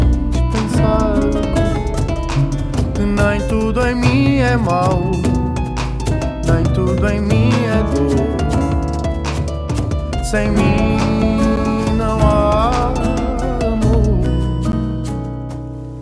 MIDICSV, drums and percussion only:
0, 0, Header, 1, 2, 480
1, 0, Start_track
1, 0, Key_signature, 0, "minor"
1, 0, Tempo, 434783
1, 1582, Time_signature, 4, 2, 24, 8
1, 15743, End_track
2, 0, Start_track
2, 0, Title_t, "Drums"
2, 21, Note_on_c, 9, 36, 93
2, 132, Note_off_c, 9, 36, 0
2, 142, Note_on_c, 9, 42, 57
2, 252, Note_off_c, 9, 42, 0
2, 382, Note_on_c, 9, 36, 89
2, 382, Note_on_c, 9, 42, 75
2, 492, Note_off_c, 9, 36, 0
2, 492, Note_off_c, 9, 42, 0
2, 621, Note_on_c, 9, 42, 80
2, 622, Note_on_c, 9, 39, 113
2, 732, Note_off_c, 9, 39, 0
2, 732, Note_off_c, 9, 42, 0
2, 861, Note_on_c, 9, 36, 93
2, 972, Note_off_c, 9, 36, 0
2, 1101, Note_on_c, 9, 42, 88
2, 1211, Note_off_c, 9, 42, 0
2, 1342, Note_on_c, 9, 42, 60
2, 1452, Note_off_c, 9, 42, 0
2, 1461, Note_on_c, 9, 42, 60
2, 1571, Note_off_c, 9, 42, 0
2, 1581, Note_on_c, 9, 36, 116
2, 1581, Note_on_c, 9, 42, 85
2, 1691, Note_off_c, 9, 42, 0
2, 1692, Note_off_c, 9, 36, 0
2, 1822, Note_on_c, 9, 46, 84
2, 1932, Note_off_c, 9, 46, 0
2, 1941, Note_on_c, 9, 36, 89
2, 2052, Note_off_c, 9, 36, 0
2, 2062, Note_on_c, 9, 42, 49
2, 2142, Note_off_c, 9, 42, 0
2, 2142, Note_on_c, 9, 42, 48
2, 2222, Note_off_c, 9, 42, 0
2, 2222, Note_on_c, 9, 42, 49
2, 2301, Note_off_c, 9, 42, 0
2, 2301, Note_on_c, 9, 36, 89
2, 2301, Note_on_c, 9, 42, 49
2, 2382, Note_off_c, 9, 42, 0
2, 2382, Note_on_c, 9, 42, 49
2, 2412, Note_off_c, 9, 36, 0
2, 2463, Note_off_c, 9, 42, 0
2, 2463, Note_on_c, 9, 42, 48
2, 2541, Note_off_c, 9, 42, 0
2, 2541, Note_on_c, 9, 42, 80
2, 2542, Note_on_c, 9, 39, 114
2, 2652, Note_off_c, 9, 39, 0
2, 2652, Note_off_c, 9, 42, 0
2, 2782, Note_on_c, 9, 42, 82
2, 2893, Note_off_c, 9, 42, 0
2, 3021, Note_on_c, 9, 42, 90
2, 3022, Note_on_c, 9, 36, 87
2, 3132, Note_off_c, 9, 42, 0
2, 3133, Note_off_c, 9, 36, 0
2, 3261, Note_on_c, 9, 36, 92
2, 3261, Note_on_c, 9, 42, 72
2, 3371, Note_off_c, 9, 36, 0
2, 3371, Note_off_c, 9, 42, 0
2, 3502, Note_on_c, 9, 36, 120
2, 3502, Note_on_c, 9, 42, 86
2, 3612, Note_off_c, 9, 36, 0
2, 3612, Note_off_c, 9, 42, 0
2, 3742, Note_on_c, 9, 46, 83
2, 3852, Note_off_c, 9, 46, 0
2, 3862, Note_on_c, 9, 36, 97
2, 3972, Note_off_c, 9, 36, 0
2, 3984, Note_on_c, 9, 42, 59
2, 4094, Note_off_c, 9, 42, 0
2, 4222, Note_on_c, 9, 36, 92
2, 4223, Note_on_c, 9, 42, 74
2, 4333, Note_off_c, 9, 36, 0
2, 4333, Note_off_c, 9, 42, 0
2, 4463, Note_on_c, 9, 39, 114
2, 4463, Note_on_c, 9, 42, 81
2, 4573, Note_off_c, 9, 42, 0
2, 4574, Note_off_c, 9, 39, 0
2, 4702, Note_on_c, 9, 36, 95
2, 4812, Note_off_c, 9, 36, 0
2, 4942, Note_on_c, 9, 42, 93
2, 5052, Note_off_c, 9, 42, 0
2, 5182, Note_on_c, 9, 42, 76
2, 5292, Note_off_c, 9, 42, 0
2, 5423, Note_on_c, 9, 36, 115
2, 5423, Note_on_c, 9, 42, 83
2, 5533, Note_off_c, 9, 36, 0
2, 5533, Note_off_c, 9, 42, 0
2, 5662, Note_on_c, 9, 46, 84
2, 5773, Note_off_c, 9, 46, 0
2, 5782, Note_on_c, 9, 36, 93
2, 5892, Note_off_c, 9, 36, 0
2, 5902, Note_on_c, 9, 42, 59
2, 6013, Note_off_c, 9, 42, 0
2, 6142, Note_on_c, 9, 36, 88
2, 6142, Note_on_c, 9, 42, 74
2, 6253, Note_off_c, 9, 36, 0
2, 6253, Note_off_c, 9, 42, 0
2, 6382, Note_on_c, 9, 42, 84
2, 6383, Note_on_c, 9, 39, 116
2, 6493, Note_off_c, 9, 39, 0
2, 6493, Note_off_c, 9, 42, 0
2, 6623, Note_on_c, 9, 42, 88
2, 6733, Note_off_c, 9, 42, 0
2, 6862, Note_on_c, 9, 42, 88
2, 6863, Note_on_c, 9, 36, 87
2, 6973, Note_off_c, 9, 36, 0
2, 6973, Note_off_c, 9, 42, 0
2, 7103, Note_on_c, 9, 42, 73
2, 7213, Note_off_c, 9, 42, 0
2, 7342, Note_on_c, 9, 36, 119
2, 7343, Note_on_c, 9, 42, 85
2, 7453, Note_off_c, 9, 36, 0
2, 7453, Note_off_c, 9, 42, 0
2, 7583, Note_on_c, 9, 46, 84
2, 7694, Note_off_c, 9, 46, 0
2, 7702, Note_on_c, 9, 36, 98
2, 7813, Note_off_c, 9, 36, 0
2, 7823, Note_on_c, 9, 42, 57
2, 7933, Note_off_c, 9, 42, 0
2, 8062, Note_on_c, 9, 36, 90
2, 8064, Note_on_c, 9, 42, 74
2, 8173, Note_off_c, 9, 36, 0
2, 8174, Note_off_c, 9, 42, 0
2, 8303, Note_on_c, 9, 39, 118
2, 8303, Note_on_c, 9, 42, 81
2, 8413, Note_off_c, 9, 42, 0
2, 8414, Note_off_c, 9, 39, 0
2, 8542, Note_on_c, 9, 36, 97
2, 8652, Note_off_c, 9, 36, 0
2, 8783, Note_on_c, 9, 42, 93
2, 8893, Note_off_c, 9, 42, 0
2, 9023, Note_on_c, 9, 42, 75
2, 9133, Note_off_c, 9, 42, 0
2, 9262, Note_on_c, 9, 36, 114
2, 9263, Note_on_c, 9, 42, 86
2, 9373, Note_off_c, 9, 36, 0
2, 9373, Note_off_c, 9, 42, 0
2, 9503, Note_on_c, 9, 46, 87
2, 9614, Note_off_c, 9, 46, 0
2, 9622, Note_on_c, 9, 36, 97
2, 9733, Note_off_c, 9, 36, 0
2, 9743, Note_on_c, 9, 42, 36
2, 9802, Note_off_c, 9, 42, 0
2, 9802, Note_on_c, 9, 42, 43
2, 9863, Note_off_c, 9, 42, 0
2, 9863, Note_on_c, 9, 42, 54
2, 9923, Note_off_c, 9, 42, 0
2, 9923, Note_on_c, 9, 42, 64
2, 9981, Note_off_c, 9, 42, 0
2, 9981, Note_on_c, 9, 42, 74
2, 9982, Note_on_c, 9, 36, 88
2, 10092, Note_off_c, 9, 36, 0
2, 10092, Note_off_c, 9, 42, 0
2, 10223, Note_on_c, 9, 42, 83
2, 10224, Note_on_c, 9, 39, 117
2, 10334, Note_off_c, 9, 39, 0
2, 10334, Note_off_c, 9, 42, 0
2, 10464, Note_on_c, 9, 42, 86
2, 10574, Note_off_c, 9, 42, 0
2, 10703, Note_on_c, 9, 36, 88
2, 10703, Note_on_c, 9, 42, 91
2, 10813, Note_off_c, 9, 36, 0
2, 10814, Note_off_c, 9, 42, 0
2, 10942, Note_on_c, 9, 36, 95
2, 10943, Note_on_c, 9, 42, 75
2, 11052, Note_off_c, 9, 36, 0
2, 11053, Note_off_c, 9, 42, 0
2, 11183, Note_on_c, 9, 36, 115
2, 11183, Note_on_c, 9, 42, 89
2, 11293, Note_off_c, 9, 36, 0
2, 11293, Note_off_c, 9, 42, 0
2, 11423, Note_on_c, 9, 46, 86
2, 11533, Note_off_c, 9, 46, 0
2, 11542, Note_on_c, 9, 36, 94
2, 11652, Note_off_c, 9, 36, 0
2, 11663, Note_on_c, 9, 42, 56
2, 11773, Note_off_c, 9, 42, 0
2, 11902, Note_on_c, 9, 36, 91
2, 11902, Note_on_c, 9, 42, 73
2, 12012, Note_off_c, 9, 36, 0
2, 12012, Note_off_c, 9, 42, 0
2, 12142, Note_on_c, 9, 42, 82
2, 12143, Note_on_c, 9, 39, 117
2, 12253, Note_off_c, 9, 39, 0
2, 12253, Note_off_c, 9, 42, 0
2, 12382, Note_on_c, 9, 36, 97
2, 12492, Note_off_c, 9, 36, 0
2, 12622, Note_on_c, 9, 42, 91
2, 12732, Note_off_c, 9, 42, 0
2, 12862, Note_on_c, 9, 42, 72
2, 12972, Note_off_c, 9, 42, 0
2, 13102, Note_on_c, 9, 36, 118
2, 13102, Note_on_c, 9, 42, 86
2, 13212, Note_off_c, 9, 42, 0
2, 13213, Note_off_c, 9, 36, 0
2, 13342, Note_on_c, 9, 46, 83
2, 13453, Note_off_c, 9, 46, 0
2, 13462, Note_on_c, 9, 36, 96
2, 13572, Note_off_c, 9, 36, 0
2, 13583, Note_on_c, 9, 42, 58
2, 13694, Note_off_c, 9, 42, 0
2, 13822, Note_on_c, 9, 36, 88
2, 13822, Note_on_c, 9, 42, 75
2, 13932, Note_off_c, 9, 36, 0
2, 13932, Note_off_c, 9, 42, 0
2, 14062, Note_on_c, 9, 39, 120
2, 14062, Note_on_c, 9, 42, 84
2, 14172, Note_off_c, 9, 42, 0
2, 14173, Note_off_c, 9, 39, 0
2, 14303, Note_on_c, 9, 42, 88
2, 14413, Note_off_c, 9, 42, 0
2, 14542, Note_on_c, 9, 42, 94
2, 14543, Note_on_c, 9, 36, 88
2, 14653, Note_off_c, 9, 36, 0
2, 14653, Note_off_c, 9, 42, 0
2, 14782, Note_on_c, 9, 42, 74
2, 14893, Note_off_c, 9, 42, 0
2, 15022, Note_on_c, 9, 42, 90
2, 15023, Note_on_c, 9, 36, 120
2, 15133, Note_off_c, 9, 36, 0
2, 15133, Note_off_c, 9, 42, 0
2, 15262, Note_on_c, 9, 46, 83
2, 15373, Note_off_c, 9, 46, 0
2, 15382, Note_on_c, 9, 36, 95
2, 15492, Note_off_c, 9, 36, 0
2, 15503, Note_on_c, 9, 42, 58
2, 15613, Note_off_c, 9, 42, 0
2, 15743, End_track
0, 0, End_of_file